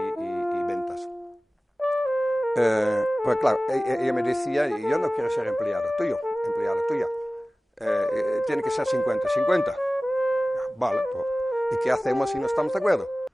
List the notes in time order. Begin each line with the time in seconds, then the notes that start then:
Already playing: A4
0.16 F4
1.81 D5
2.05 C5
2.43 A#4
2.57 A4
2.81 C5
3.18 A4
3.70 G4
3.94 F4
4.70 G#4
4.83 A4
5.21 A#4
5.45 C5
5.58 D5
6.22 A4
6.35 A#4
7.86 D5
8.09 C5
8.48 A#4
8.62 A4
8.86 C5
9.25 D5
9.76 C#5
10.02 C5
10.90 D5
11.05 B4
11.13 C5
11.52 A#4
11.91 A4
12.03 G4
12.41 A#4
12.67 C5
12.80 D5
12.95 B4
13.05 C5